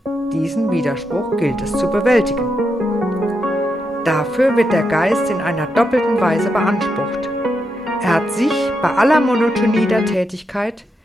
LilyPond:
\new Staff \with { instrumentName = "Synth keys" } { \time 4/4 \key ges \major \tempo 4 = 142 <des' des''>4. <ces' ces''>8 r8 <bes bes'>8 <aes aes'>4 | <des' des''>4. <ces' ces''>8 <bes bes'>8 <aes aes'>8 <ges ges'>8 <aes aes'>8 | <des' des''>4. <ces' ces''>8 r8 <bes bes'>8 <aes aes'>4 | <des' des''>4. <ces' ces''>8 <bes bes'>8 <aes aes'>8 <ges ges'>8 <aes aes'>8 |
<des' des''>4. <ces' ces''>8 r8 <bes bes'>8 <aes aes'>4 | <des' des''>4. <ces' ces''>8 <bes bes'>8 <aes aes'>8 <ges ges'>8 <aes aes'>8 | }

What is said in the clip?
Diesen Widerspruch gilt es zu bewältigen. Dafür wird der Geist in einer doppelten Weise beansprucht. Er hat sich bei aller Monotonie der Tätigkeit